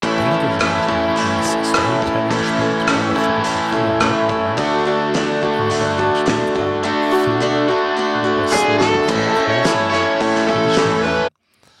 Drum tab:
CC |----------------|----------------|----------------|----------------|
HH |o---o---o---o---|o---o---o---o---|o---o---o---o---|----------------|
SD |----r-------r---|----r-------r---|----o-------o---|--------------o-|
T1 |----------------|----------------|----------------|------------o---|
FT |----------------|----------------|----------------|---------------o|
BD |o-----o---o---o-|o-----o---o---o-|o-----o---o---o-|----------------|

CC |x---------------|
HH |----o---o---o---|
SD |----o-o--o--o---|
T1 |----------------|
FT |----------------|
BD |o-------o-o-----|